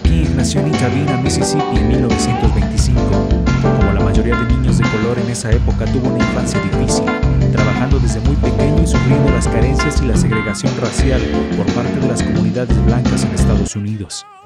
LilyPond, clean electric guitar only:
\new Staff \with { instrumentName = "Clean electric guitar" } { \clef bass \time 4/4 \key g \major \tempo 4 = 88 r8 a16 g16 r8 g16 r8 b16 r16 g16 r16 b16 r16 a16 | r8 g16 f16 r8 f16 r8 a16 r16 f16 r8 g16 r16 | r8 a16 g16 r8 g16 r8 b16 r16 g16 r16 b16 r16 a16 | r8 g16 f16 r8 f16 r8 a16 r16 f16 r8 g16 r16 |
a16 r8 eis16 r16 a16 r16 fis16 eis16 r8 a16 r16 a16 r16 fis16 | }